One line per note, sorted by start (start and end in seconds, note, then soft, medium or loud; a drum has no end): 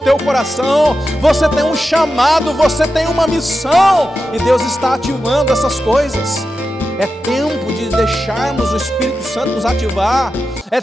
0.00 0.79 F2 medium
0.00 0.18 A4 medium
0.18 0.62 C3 medium
0.18 0.62 F3 medium
0.18 0.62 A3 medium
0.18 0.62 C4 medium
0.18 0.63 C4 medium
0.18 0.42 F4 medium
0.18 0.63 F4 medium
0.18 high bongo medium
0.18 long guiro medium
0.18 maracas medium
0.41 0.86 G4 medium
0.41 high bongo soft
0.41 maracas soft
0.63 0.84 C3 medium
0.63 0.84 F3 medium
0.63 0.85 A3 medium
0.63 0.84 C4 medium
0.63 0.83 F4 medium
0.63 1.06 A4 medium
0.63 high bongo medium
0.63 short guiro medium
0.63 claves medium
0.63 maracas soft
0.84 1.47 C2 medium
0.84 1.06 A3 soft
0.84 1.07 C4 soft
0.84 1.06 F4 soft
0.84 1.06 C5 medium
0.84 short guiro medium
0.84 maracas medium
1.07 1.28 F3 soft
1.07 1.29 A3 soft
1.07 1.29 C4 medium
1.07 1.28 C4 soft
1.07 1.28 F4 soft
1.07 1.13 C5 loud
1.07 high bongo medium
1.07 long guiro medium
1.07 claves medium
1.07 maracas medium
1.29 1.49 A3 soft
1.29 1.50 C4 soft
1.29 1.50 F4 soft
1.29 1.72 A4 medium
1.29 1.50 D5 medium
1.29 high bongo soft
1.29 maracas soft
1.50 2.55 D2 medium
1.50 1.72 C3 medium
1.50 1.72 F3 medium
1.50 1.72 A3 medium
1.50 1.72 C4 medium
1.50 1.73 F4 medium
1.50 1.74 C5 medium
1.50 high bongo soft
1.50 low bongo medium
1.50 short guiro medium
1.50 maracas soft
1.73 1.81 A4 medium
1.73 2.16 D5 medium
1.73 muted nylon-string guitar stroke medium
1.73 high bongo soft
1.73 short guiro medium
1.73 maracas medium
1.95 2.38 D3 medium
1.95 2.39 A3 medium
1.95 2.39 D4 medium
1.95 2.39 F4 medium
1.95 2.42 F4 medium
1.95 high bongo medium
1.95 long guiro medium
1.95 claves medium
1.95 maracas medium
2.18 2.61 F4 medium
2.18 high bongo soft
2.18 maracas soft
2.39 2.61 D3 medium
2.39 2.61 A3 medium
2.39 2.61 D4 medium
2.39 2.60 F4 medium
2.39 3.03 A4 medium
2.39 high bongo medium
2.39 short guiro medium
2.39 maracas soft
2.61 3.24 A1 medium
2.61 2.83 A3 soft
2.61 2.83 D4 medium
2.61 2.83 D4 soft
2.61 2.83 F4 soft
2.61 short guiro medium
2.61 claves medium
2.61 maracas medium
2.83 3.05 D3 soft
2.83 3.05 A3 medium
2.83 3.05 D4 soft
2.83 3.05 F4 medium
2.83 3.04 F4 medium
2.83 high bongo medium
2.83 long guiro medium
2.83 maracas medium
3.06 3.26 A3 soft
3.06 3.49 D4 medium
3.06 3.27 D4 soft
3.06 3.27 F4 soft
3.06 high bongo soft
3.06 maracas soft
3.27 4.32 A#1 medium
3.27 3.49 D3 medium
3.27 3.49 A3 medium
3.27 3.49 D4 medium
3.27 3.50 F4 medium
3.27 high bongo soft
3.27 low bongo medium
3.27 short guiro medium
3.27 maracas soft
3.50 3.71 A#4 medium
3.50 muted nylon-string guitar stroke medium
3.50 high bongo soft
3.50 short guiro medium
3.50 claves medium
3.50 maracas medium
3.71 4.15 D3 medium
3.71 4.16 A#3 medium
3.71 4.16 C4 medium
3.71 4.15 D4 medium
3.71 4.16 F4 medium
3.71 3.96 A#4 medium
3.71 high bongo medium
3.71 long guiro medium
3.71 maracas medium
3.94 4.39 A4 medium
3.94 high bongo soft
3.94 maracas soft
4.16 4.37 D3 medium
4.16 4.38 A#3 medium
4.16 4.38 C4 medium
4.16 4.38 F4 medium
4.16 4.59 A#4 medium
4.16 high bongo medium
4.16 short guiro medium
4.16 claves medium
4.16 maracas soft
4.38 5.00 F2 medium
4.38 4.60 A#3 soft
4.38 4.60 C4 soft
4.38 4.60 F4 soft
4.38 5.49 A#4 medium
4.38 short guiro medium
4.38 maracas medium
4.60 4.82 D3 soft
4.60 4.82 A#3 soft
4.60 4.82 C4 medium
4.60 4.82 D4 medium
4.60 4.81 F4 soft
4.60 high bongo medium
4.60 long guiro medium
4.60 claves medium
4.60 maracas medium
4.81 5.04 A#3 soft
4.81 5.04 C4 soft
4.81 5.04 F4 soft
4.81 5.25 A#4 medium
4.81 high bongo soft
4.81 maracas soft
5.04 6.08 C2 medium
5.04 5.25 D3 medium
5.04 5.26 A#3 medium
5.04 5.25 C4 medium
5.04 5.26 F4 medium
5.04 high bongo soft
5.04 low bongo medium
5.04 short guiro medium
5.04 maracas soft
5.25 5.69 C5 medium
5.25 muted nylon-string guitar stroke medium
5.25 high bongo soft
5.25 short guiro medium
5.25 maracas medium
5.47 5.91 C3 medium
5.47 5.91 E3 medium
5.47 5.92 A3 medium
5.47 5.91 C4 medium
5.47 5.92 E4 medium
5.47 5.70 D5 medium
5.47 high bongo medium
5.47 long guiro medium
5.47 claves medium
5.47 maracas medium
5.70 6.13 E4 medium
5.70 6.16 C5 medium
5.70 high bongo soft
5.70 maracas soft
5.92 6.14 C3 medium
5.92 6.14 E3 medium
5.92 6.14 A3 medium
5.92 6.13 C4 medium
5.92 6.12 E4 medium
5.92 high bongo medium
5.92 short guiro medium
5.92 maracas soft
6.13 6.77 G2 medium
6.13 6.34 A3 soft
6.13 6.35 C4 soft
6.13 6.36 C4 medium
6.13 6.35 E4 soft
6.13 6.35 A4 medium
6.13 short guiro medium
6.13 claves medium
6.13 maracas medium
6.35 6.57 E3 soft
6.35 6.57 A3 soft
6.35 6.58 C4 medium
6.35 6.58 E4 medium
6.35 6.57 E4 medium
6.35 6.99 G4 medium
6.35 high bongo medium
6.35 long guiro medium
6.35 maracas medium
6.58 6.79 A3 soft
6.58 7.01 C4 medium
6.58 6.80 C4 soft
6.58 6.79 E4 medium
6.58 high bongo soft
6.58 maracas soft
6.79 7.85 F2 medium
6.79 7.00 C3 medium
6.79 7.00 E3 medium
6.79 7.01 A3 medium
6.79 7.01 C4 medium
6.79 7.00 E4 medium
6.79 high bongo soft
6.79 low bongo medium
6.79 short guiro medium
6.79 maracas soft
7.01 7.24 A4 medium
7.01 muted nylon-string guitar stroke medium
7.01 high bongo soft
7.01 short guiro medium
7.01 claves medium
7.01 maracas medium
7.23 7.66 C3 medium
7.23 7.66 F3 medium
7.23 7.67 A3 medium
7.23 7.67 C4 medium
7.23 7.68 C4 medium
7.23 7.67 F4 medium
7.23 high bongo medium
7.23 long guiro medium
7.23 maracas medium
7.27 7.33 A4 medium
7.46 7.93 C5 medium
7.46 high bongo soft
7.46 maracas soft
7.67 7.89 C3 medium
7.67 7.90 F3 medium
7.67 7.90 A3 medium
7.67 7.90 C4 medium
7.67 7.89 F4 medium
7.67 8.12 A4 medium
7.67 high bongo medium
7.67 short guiro medium
7.67 claves medium
7.67 maracas soft
7.90 8.53 C2 medium
7.90 8.10 A3 soft
7.90 8.11 C4 soft
7.90 8.11 F4 soft
7.90 8.36 E5 loud
7.90 short guiro medium
7.90 maracas medium
8.11 8.33 F3 soft
8.11 8.34 A3 soft
8.11 8.34 C4 soft
8.11 8.35 C4 medium
8.11 8.33 F4 medium
8.11 high bongo medium
8.11 long guiro medium
8.11 claves medium
8.11 maracas medium
8.34 8.55 A3 soft
8.34 8.55 C4 soft
8.34 8.56 F4 medium
8.34 8.78 A4 medium
8.34 8.58 F5 medium
8.34 high bongo soft
8.34 maracas soft
8.56 9.62 D2 medium
8.56 8.78 C3 medium
8.56 8.78 F3 medium
8.56 8.78 A3 medium
8.56 8.78 C4 medium
8.56 8.79 F4 medium
8.56 8.79 D5 medium
8.56 high bongo soft
8.56 low bongo medium
8.56 short guiro medium
8.56 maracas soft
8.79 9.24 C5 medium
8.79 9.23 C5 medium
8.79 muted nylon-string guitar stroke medium
8.79 high bongo soft
8.79 short guiro medium
8.79 maracas medium
9.01 9.43 D3 medium
9.01 9.43 A3 medium
9.01 9.44 C4 medium
9.01 9.44 F4 medium
9.01 high bongo medium
9.01 long guiro medium
9.01 claves medium
9.01 maracas medium
9.24 9.67 F4 medium
9.24 9.69 D5 medium
9.24 high bongo soft
9.24 maracas soft
9.44 9.66 D3 medium
9.44 9.66 A3 medium
9.44 9.66 C4 medium
9.44 9.65 F4 medium
9.44 high bongo medium
9.44 short guiro medium
9.44 maracas soft
9.66 10.30 D2 medium
9.66 9.88 A3 soft
9.66 9.89 C4 soft
9.66 9.90 C4 medium
9.66 9.88 F4 soft
9.66 9.90 C5 medium
9.66 short guiro medium
9.66 claves medium
9.66 maracas medium
9.89 10.11 D3 soft
9.89 10.11 A3 soft
9.89 10.09 C4 medium
9.89 10.09 F4 soft
9.89 10.12 F4 medium
9.89 10.32 C5 medium
9.89 high bongo medium
9.89 long guiro medium
9.89 maracas medium
10.11 10.32 A3 soft
10.11 10.33 C4 soft
10.11 10.55 C4 medium
10.11 10.33 F4 medium
10.11 high bongo soft
10.11 maracas soft
10.33 10.61 A#1 medium
10.33 10.54 D3 medium
10.33 10.54 A3 medium
10.33 10.55 C4 medium
10.33 10.55 F4 medium
10.33 high bongo soft
10.33 low bongo medium
10.33 short guiro medium
10.33 maracas soft
10.55 10.61 A#4 medium
10.55 muted nylon-string guitar stroke medium
10.55 high bongo soft
10.55 short guiro medium
10.55 claves medium
10.55 maracas medium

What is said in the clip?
teu coração, você tem um chamado, você tem uma missão, e Deus está ativando essas coisas. É tempo de deixarmos o Espírito Santo nos ativar, é